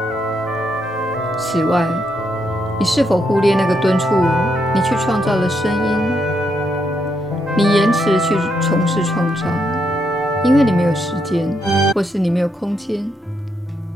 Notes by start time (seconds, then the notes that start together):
Already playing: A2 C4 E4 A4 C5 F#5 C6
0.11 A2 E5 C6
0.28 C4
0.46 E4 D5
0.64 A4
0.81 C5 C6
0.98 A4
1.14 B2 E5 D6
1.30 D4
1.47 E4
1.65 G#4
1.83 D5
2.00 G#4
2.16 A2 C6
2.33 C4
2.51 E4
2.68 A4
2.85 C5
3.02 A4
3.19 C3 A5
3.35 A3 C5
3.52 E4 D5
3.70 G4
3.88 A4 E5 A5
4.05 G4
4.22 C3 B4
4.38 A3
4.56 E4 A4 A5
4.74 G4
4.91 G4 A4 A5
5.08 G4 G5
5.24 D3 B4 F#5
5.41 D4
5.59 F#4
5.76 A4
5.94 D5
6.11 A4
6.27 D3
6.43 D4
6.61 F#4
6.79 A4
6.97 D5
7.13 A4
7.30 E3 G5
7.47 C4 C5
7.64 G4 D5
7.83 C4
8.00 C5 E5 G5
8.18 G4
8.34 E3 B4
8.51 C4 C5
8.70 G4
8.88 C4
9.06 G4 C5 G5
9.24 G4
9.42 D3 A4 F#5
9.60 D4
9.79 F#4
9.98 A4
10.17 D5
10.35 A4
10.53 D3
10.71 D4
10.90 F#4
11.09 A4
11.28 D5
11.46 A4
11.63 G2 D3 G3 G4 B4 G5 G6
11.81 B3